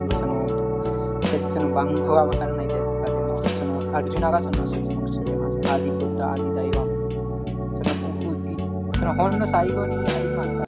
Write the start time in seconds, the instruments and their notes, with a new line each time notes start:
Already playing: fingered electric bass F#2
0.08 fingered electric bass B1, tine electric piano D3 A3 E4 G#4 C#5, tonewheel organ D4 F#4 A4, kick, closed hi-hat
0.12 tine electric piano A4
0.48 tine electric piano E4 A4, closed hi-hat
0.85 fingered electric bass B1, tine electric piano E4 A4, closed hi-hat
1.22 fingered electric bass F#2, tine electric piano F#4 B4, snare, closed hi-hat
1.59 tine electric piano F#4 B4, closed hi-hat
1.95 tine electric piano F#4 B4, closed hi-hat
2.32 fingered electric bass B1, tine electric piano A4 D5, kick, closed hi-hat
2.69 tine electric piano A4 D5, closed hi-hat
3.06 fingered electric bass B1, tine electric piano A4 D5, closed hi-hat
3.43 fingered electric bass F#2, tine electric piano F#4 B4, snare, closed hi-hat
3.81 closed hi-hat
4.17 fingered electric bass F#2, kick, closed hi-hat
4.52 fingered electric bass B1, tine electric piano D3 A3 C#4, tonewheel organ D3 A3 C#4 F#4, kick, closed hi-hat
4.90 closed hi-hat
5.22 tine electric piano A#4
5.26 fingered electric bass B1, tine electric piano F#4 B4, closed hi-hat
5.63 fingered electric bass F#2, tine electric piano F#4 B4, snare, closed hi-hat
6.00 tine electric piano E4 A4, closed hi-hat
6.37 tine electric piano E4 A4, closed hi-hat
6.72 fingered electric bass B1, tine electric piano G#4, kick, closed hi-hat
6.77 tine electric piano A4
7.11 closed hi-hat
7.47 fingered electric bass B1, closed hi-hat
7.83 fingered electric bass F#2, snare, closed hi-hat
8.21 closed hi-hat
8.58 fingered electric bass F#2, closed hi-hat
8.92 fingered electric bass G1, tine electric piano G3 A3, tonewheel organ B3 D4 A4 F#5, kick, closed hi-hat
8.97 tine electric piano B3
9.32 closed hi-hat
9.65 tine electric piano A#4, closed hi-hat
9.69 fingered electric bass G1, tine electric piano F#4 B4
10.06 fingered electric bass D2, tine electric piano F#4 B4, snare, closed hi-hat
10.43 tine electric piano E4 A4, closed hi-hat